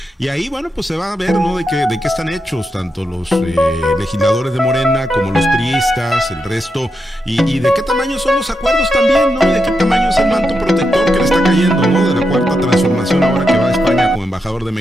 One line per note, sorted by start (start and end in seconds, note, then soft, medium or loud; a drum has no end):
1.28 3.28 F#3 medium
1.28 3.28 E4 medium
1.28 3.28 B4 medium
1.28 1.49 G#5 loud
1.67 1.88 F#5 medium
2.05 2.15 E5 medium
3.31 5.31 F#3 medium
3.31 5.31 E4 medium
3.31 5.31 B4 medium
3.57 3.68 C#5 medium
3.83 3.93 B4 medium
4.21 4.31 C#5 medium
4.59 4.80 E5 medium
4.84 4.95 E5 medium
5.10 5.20 B4 medium
5.35 7.34 E3 medium
5.35 7.35 C#4 medium
5.35 7.35 B4 medium
5.35 5.56 G#5 loud
5.73 5.94 F#5 medium
6.12 6.22 E5 medium
7.38 9.38 E3 medium
7.38 9.38 C#4 medium
7.38 9.38 B4 medium
7.64 7.75 C#5 medium
7.90 8.00 B4 medium
8.28 8.38 C#5 medium
8.66 8.87 E5 medium
8.91 9.27 C#5 medium
9.15 9.21 E5 medium
9.41 9.69 F#3 medium
9.41 13.45 F#3 medium
9.41 13.45 C#4 medium
9.41 11.43 E4 medium
9.41 9.69 E4 medium
9.41 9.51 F#4 medium
9.41 13.45 B4 medium
9.41 9.69 B4 medium
9.41 9.94 E5 loud
9.55 muted clean electric guitar stroke soft
9.67 9.77 E4 medium
9.80 10.44 F#3 medium
9.80 10.44 E4 medium
9.80 10.44 B4 medium
9.91 10.18 F#5 loud
9.91 muted clean electric guitar stroke soft
10.17 10.27 C#4 medium
10.17 10.90 E5 loud
10.31 10.40 B3 medium
10.44 10.53 C#4 medium
10.56 muted clean electric guitar stroke soft
10.69 10.96 F#3 medium
10.69 10.96 E4 medium
10.69 10.96 B4 medium
10.82 10.91 B3 medium
10.93 11.33 C#5 medium
10.93 muted clean electric guitar stroke soft
11.07 11.34 F#3 medium
11.07 11.34 E4 medium
11.07 11.35 B4 medium
11.20 11.29 B3 medium
11.31 11.42 C#4 medium
11.31 11.84 B4 loud
11.45 11.73 F#3 medium
11.45 11.73 E4 medium
11.45 11.54 F#4 medium
11.45 11.73 B4 medium
11.45 13.47 D#5 medium
11.58 muted clean electric guitar stroke soft
11.71 11.80 E4 medium
11.82 12.47 F#3 medium
11.82 12.47 E4 medium
11.82 11.87 A4 medium
11.82 12.47 B4 medium
11.95 12.68 B4 medium
11.95 muted clean electric guitar stroke soft
12.22 12.31 C#4 medium
12.34 12.44 B3 medium
12.47 12.56 C#4 medium
12.60 muted clean electric guitar stroke soft
12.72 13.00 F#3 medium
12.72 13.00 E4 medium
12.72 13.00 B4 loud
12.85 12.94 B3 medium
12.98 muted clean electric guitar stroke soft
13.10 13.38 F#3 medium
13.10 13.38 E4 medium
13.10 13.38 B4 medium
13.22 13.32 B3 medium
13.22 13.28 E5 medium
13.36 13.45 C#4 medium
13.47 14.16 C#3 medium
13.47 14.16 G#3 medium
13.47 13.76 B3 medium
13.47 14.16 B3 medium
13.47 13.58 C#4 medium
13.47 14.16 E4 loud
13.47 13.76 E4 medium
13.47 13.76 C#5 medium
13.47 14.00 E5 loud
13.62 muted clean electric guitar stroke soft
13.74 13.83 E4 medium
13.87 14.16 B3 medium
13.87 14.16 E4 medium
13.87 14.16 C#5 medium
13.98 14.16 F#5 loud
13.98 muted clean electric guitar stroke soft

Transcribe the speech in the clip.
Y ahí, bueno, pues se va a ver, ¿no? De qué, de qué están hechos tanto los eh, legisladores de Morena como los priistas, el resto, y, y de qué tamaño son los acuerdos también, ¿no? Y de qué tamaño es el manto protector que le está cayendo, ¿no? De la cuarta transformación ahora que va a España como embajador de México.